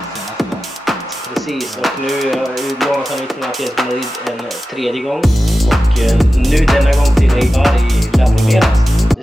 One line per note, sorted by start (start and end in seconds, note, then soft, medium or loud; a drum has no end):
0.04 closed hi-hat soft
0.15 open hi-hat medium
0.28 closed hi-hat medium
0.40 kick loud
0.40 closed hi-hat medium
0.52 kick medium
0.52 closed hi-hat soft
0.64 open hi-hat loud
0.76 closed hi-hat medium
0.88 kick loud
0.88 clap loud
0.88 closed hi-hat medium
1.00 closed hi-hat soft
1.12 open hi-hat medium
1.25 closed hi-hat medium
1.36 kick loud
1.36 closed hi-hat medium
1.49 closed hi-hat soft
1.61 open hi-hat loud
1.73 closed hi-hat medium
1.85 kick loud
1.85 clap loud
1.85 closed hi-hat medium
1.97 closed hi-hat soft
2.09 open hi-hat medium
2.21 closed hi-hat medium
2.33 kick loud
2.33 closed hi-hat medium
2.46 closed hi-hat soft
2.57 open hi-hat loud
2.70 closed hi-hat medium
2.82 kick loud
2.82 clap loud
2.82 closed hi-hat medium
2.94 closed hi-hat soft
3.06 open hi-hat medium
3.18 closed hi-hat medium
3.30 kick loud
3.30 closed hi-hat medium
3.42 clap soft
3.42 closed hi-hat soft
3.54 open hi-hat loud
3.67 closed hi-hat medium
3.78 kick loud
3.78 clap loud
3.78 closed hi-hat medium
3.91 closed hi-hat soft
4.03 open hi-hat medium
4.15 closed hi-hat medium
4.27 kick loud
4.27 closed hi-hat medium
4.39 kick medium
4.39 closed hi-hat soft
4.51 open hi-hat loud
4.63 closed hi-hat medium
5.24 5.57 A1 loud
5.24 kick loud
5.24 closed hi-hat medium
5.24 crash loud
5.24 shaker medium
5.36 closed hi-hat soft
5.36 shaker soft
5.48 open hi-hat loud
5.60 5.93 A1 loud
5.60 closed hi-hat medium
5.60 shaker medium
5.72 kick loud
5.72 clap loud
5.72 closed hi-hat medium
5.72 shaker medium
5.84 closed hi-hat soft
5.84 shaker soft
5.96 6.29 A1 medium
5.96 open hi-hat medium
6.09 closed hi-hat medium
6.09 shaker medium
6.20 kick loud
6.20 closed hi-hat medium
6.20 shaker medium
6.33 6.65 E1 loud
6.33 closed hi-hat soft
6.33 shaker soft
6.45 open hi-hat loud
6.57 closed hi-hat medium
6.57 shaker medium
6.69 6.89 A1 loud
6.69 kick loud
6.69 clap loud
6.69 closed hi-hat medium
6.69 shaker medium
6.81 closed hi-hat soft
6.81 shaker soft
6.93 7.13 A1 loud
6.93 open hi-hat medium
7.05 closed hi-hat medium
7.05 shaker medium
7.17 7.50 A1 medium
7.17 kick loud
7.17 closed hi-hat medium
7.17 shaker medium
7.29 clap soft
7.29 closed hi-hat soft
7.29 shaker soft
7.41 kick medium
7.41 open hi-hat loud
7.54 7.63 E2 loud
7.54 closed hi-hat medium
7.54 shaker medium
7.65 kick loud
7.65 clap loud
7.65 closed hi-hat medium
7.65 shaker medium
7.78 closed hi-hat soft
7.78 shaker soft
7.90 8.00 A1 loud
7.90 open hi-hat loud
8.02 closed hi-hat medium
8.02 shaker medium
8.14 kick loud
8.14 closed hi-hat medium
8.14 shaker medium
8.26 8.59 A2 medium
8.26 closed hi-hat soft
8.26 shaker soft
8.38 open hi-hat loud
8.50 closed hi-hat medium
8.50 shaker medium
8.62 8.82 A1 medium
8.62 kick loud
8.62 clap loud
8.62 closed hi-hat medium
8.62 shaker medium
8.75 closed hi-hat soft
8.75 shaker soft
8.86 9.06 A1 medium
8.86 open hi-hat loud
8.99 closed hi-hat medium
8.99 shaker medium
9.11 9.15 A1 loud
9.11 kick loud
9.11 closed hi-hat medium
9.11 shaker medium